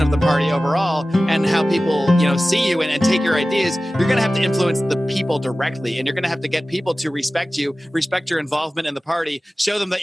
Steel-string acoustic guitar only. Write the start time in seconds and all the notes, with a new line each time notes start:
Already playing: D3 D5
0.21 E3 C5
1.14 G3 C4
1.46 A4
1.77 C4
2.07 F3 C5
3.01 A3 C4
3.32 A4
3.64 C4
3.94 C3
3.99 G3
4.04 E4
4.09 G4
4.14 D5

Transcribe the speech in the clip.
of the party overall and how people you know see you and, and take your ideas, you're going to have to influence the people directly, and you're going to have to get people to respect you, respect your involvement in the party, show them that